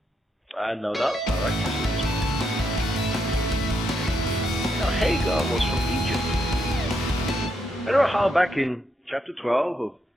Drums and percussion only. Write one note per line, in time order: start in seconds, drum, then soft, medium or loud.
1.29 kick loud
1.29 open hi-hat medium
1.47 open hi-hat medium
1.66 snare loud
1.66 open hi-hat medium
1.84 kick medium
1.84 open hi-hat medium
2.02 kick medium
2.02 open hi-hat medium
2.22 kick medium
2.22 open hi-hat medium
2.40 snare loud
2.40 open hi-hat medium
2.59 kick medium
2.59 open hi-hat medium
2.77 kick loud
2.77 open hi-hat medium
2.96 open hi-hat medium
3.14 snare loud
3.14 open hi-hat medium
3.33 kick medium
3.33 open hi-hat medium
3.51 kick loud
3.51 open hi-hat medium
3.70 kick medium
3.70 open hi-hat medium
3.89 snare loud
3.89 open hi-hat medium
4.08 kick medium
4.08 open hi-hat medium
4.27 open hi-hat medium
4.46 open hi-hat medium
4.64 snare loud
4.64 open hi-hat medium
4.83 kick medium
4.83 open hi-hat medium
5.01 kick loud
5.01 open hi-hat medium
5.20 kick medium
5.20 open hi-hat medium
5.39 snare loud
5.39 open hi-hat medium
5.58 kick medium
5.58 open hi-hat medium
5.77 kick loud
5.77 open hi-hat medium
5.96 open hi-hat medium
6.14 snare loud
6.14 open hi-hat medium
6.33 kick medium
6.33 open hi-hat medium
6.52 kick loud
6.52 open hi-hat medium
6.71 kick medium
6.71 open hi-hat soft
6.90 snare loud
6.90 open hi-hat medium
7.09 kick medium
7.09 open hi-hat medium
7.28 snare medium
7.28 crash medium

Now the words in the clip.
And no doubt Sarai trusted this woman. Now Hagar was from Egypt. I know how back in chapter 12 of,